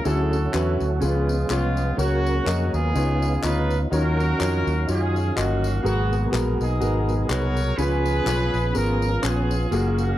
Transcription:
0.04 D2 D3 F3 C#4 E4 F#4 G#4 A4, tambourine
0.12 F#3
0.33 tambourine
0.52 E2 C#4 E4 F#4 B4, clap, tambourine
0.80 D2, tambourine
1.00 C#2 C#3 F3 G#3 B3 C#4 F4 G#4 B4, tambourine
1.29 tambourine
1.50 C2 G#3 B3 C#4 F4 G#4 C#5, clap, tambourine
1.77 tambourine
1.96 C#2 C#3 F#3 A#3 C#4 F#4 A#4 C#5, tambourine
2.26 tambourine
2.45 F2 C#4 F#4 A#4 D#5, clap, tambourine
2.73 D#2 B3 F4 G#4, tambourine
2.93 C#2 C#3 B3 C#4 D#4 E4 F4 B4 C#5, tambourine
2.99 F4
3.22 tambourine
3.42 D2 D#4 F4 B4 C#5, clap, tambourine
3.70 tambourine
3.90 D#2 D#3 F#3 C#4 D#4 F4 F#4 A#4 C#5, tambourine
3.97 F5
4.20 tambourine
4.38 F2 D#4 F4 F#4 C#5, clap, tambourine
4.67 D#2, tambourine
4.87 F#2 C#4 D#4 F4 F#4 G#4 C#5, tambourine
5.16 tambourine
5.36 G1 A#3 C#4 D#4 F4 F#4 D#5, clap, tambourine
5.64 tambourine
5.83 G#1 G#2 B2 F#3 A#3 B3 F#4 G#4 A#4, tambourine
6.13 tambourine
6.31 A#1 B3 F#4 G#4 A#4, clap, tambourine
6.60 B1 B3 D#4 G#4, tambourine
6.80 G#1 B3 F#4 G#4 A#4, tambourine
7.09 tambourine
7.28 C2 B3 F#4 G#4 A#4 B4 C#5, clap, tambourine
7.57 tambourine
7.77 C#2 C#3 E3 B3 C#4 F4 G#4 B4, tambourine
7.84 F3
8.06 tambourine
8.25 B1 B3 C#4 F4 G#4, clap, tambourine
8.54 A#1, tambourine
8.73 G#1 B3 C#4 F4 G#4 A#4, tambourine
9.02 tambourine
9.22 A#1 B3 C#4 F4 G#4 B4, clap, tambourine
9.51 tambourine
9.71 F#1 F#3 A#3 C#4 F4 F#4 G#4 F5, tambourine
9.77 G#4
9.98 tambourine

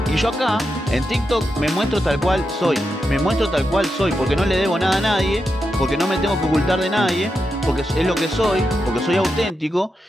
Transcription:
Already playing: A3 C4 D#4 F#4 A4 F#5 G#5 C6
0.06 G#1 G#3, kick, closed hi-hat, tambourine
0.21 muted clean electric guitar stroke, closed hi-hat, tambourine
0.32 C4, closed hi-hat, tambourine
0.48 G#2, closed hi-hat
0.60 D#2, muted clean electric guitar stroke, snare, clap, closed hi-hat, tambourine
0.75 B3, closed hi-hat
0.87 G#1 C4, kick, open hi-hat, tambourine
1.02 closed hi-hat, tambourine
1.14 G#1, kick, closed hi-hat, tambourine
1.29 D#4, closed hi-hat, tambourine
1.41 F#1, muted clean electric guitar stroke, kick, closed hi-hat, tambourine
1.55 G#1 D#4, closed hi-hat, tambourine
1.68 snare, clap, closed hi-hat, tambourine
1.83 C2 C4, closed hi-hat
1.94 B1, muted clean electric guitar stroke, kick, open hi-hat, tambourine
2.10 D2 G#3, closed hi-hat
2.21 C#2 B3 C#4 D#4 E4 G#4 B4 C#5 D#5 C#6, kick, closed hi-hat, tambourine
2.37 closed hi-hat, tambourine
2.48 muted clean electric guitar stroke, closed hi-hat, tambourine
2.64 C#3 B3, closed hi-hat
2.76 G#2, snare, clap, closed hi-hat, tambourine
2.91 B3, closed hi-hat
3.03 C#2, muted clean electric guitar stroke, kick, closed hi-hat, tambourine
3.19 C#4, closed hi-hat
3.30 E4, kick, closed hi-hat, tambourine
3.45 muted clean electric guitar stroke, closed hi-hat
3.57 C#2, kick, closed hi-hat, tambourine
3.72 E4, closed hi-hat
3.84 muted clean electric guitar stroke, snare, clap, closed hi-hat, tambourine
3.99 B1, closed hi-hat
4.10 F#1 A3 B3 C#4 E4 G#4 G#5 B5, open hi-hat, tambourine
4.26 G1 B3, kick, closed hi-hat
4.38 F#1 C#4, kick, closed hi-hat, tambourine
4.53 muted clean electric guitar stroke, closed hi-hat, tambourine
4.65 C#4, closed hi-hat, tambourine
4.81 F#2, closed hi-hat
4.92 B1, muted clean electric guitar stroke, snare, clap, closed hi-hat, tambourine
5.07 B3, closed hi-hat
5.19 F#1 C#4, kick, closed hi-hat, tambourine
5.34 closed hi-hat
5.46 kick, closed hi-hat, tambourine
5.62 E4, closed hi-hat
5.73 F#1 C#6, muted clean electric guitar stroke, kick, closed hi-hat, tambourine
5.88 E4, closed hi-hat
6.00 E4 C#5 G#5, snare, clap, closed hi-hat, tambourine
6.15 E1 C#4 A4, closed hi-hat
6.27 C#2 F#5, open hi-hat, tambourine
6.42 C2 B3 G#4, closed hi-hat
6.53 B1 A3 B3 C#4 E4 F#4 A4 F#5, kick, closed hi-hat, tambourine
6.70 closed hi-hat, tambourine
6.81 muted clean electric guitar stroke, closed hi-hat, tambourine
6.97 B2 A3, closed hi-hat
7.09 F#2, snare, clap, closed hi-hat, tambourine
7.24 B3, closed hi-hat
7.35 B1, muted clean electric guitar stroke, kick, closed hi-hat, tambourine
7.51 C#4, closed hi-hat
7.63 E4, kick, closed hi-hat, tambourine
7.78 muted clean electric guitar stroke, closed hi-hat
7.90 B1, kick, closed hi-hat, tambourine
8.05 E4, closed hi-hat
8.17 muted clean electric guitar stroke, snare, clap, closed hi-hat, tambourine
8.31 A1, closed hi-hat
8.43 G#1 A3 C4 D#4 F#4 G#5 C6, open hi-hat, tambourine
8.59 A1 B3, kick, closed hi-hat
8.71 G#1 G#3, kick, closed hi-hat, tambourine
8.86 muted clean electric guitar stroke, closed hi-hat
8.97 C4, closed hi-hat, tambourine
9.13 G#2, closed hi-hat
9.25 D#2, muted clean electric guitar stroke, snare, clap, closed hi-hat, tambourine
9.40 C4, closed hi-hat

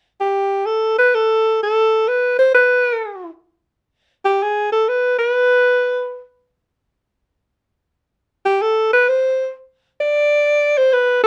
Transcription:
0.20 G4
0.66 A4
0.98 B4
1.15 A4
1.63 A4
2.08 B4
2.39 C5
2.54 B4
4.25 G4
4.42 G#4
4.72 A4
4.89 B4
5.18 B4
8.45 G4
8.62 A4
8.93 B4
9.09 C5
10.00 D5
10.78 C5
10.93 B4

